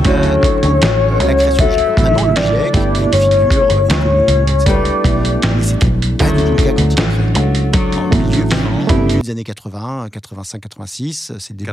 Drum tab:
HH |xxxxx-xxxxxxx-xx|xxxxx-xxxxxxx-xx|xxxxx-xxxxxxx-xx|
SD |----o-------o---|----o-------o---|----o-------o---|
BD |o-o-----o-o---o-|--o-----o-o---o-|o-o-----o-o---o-|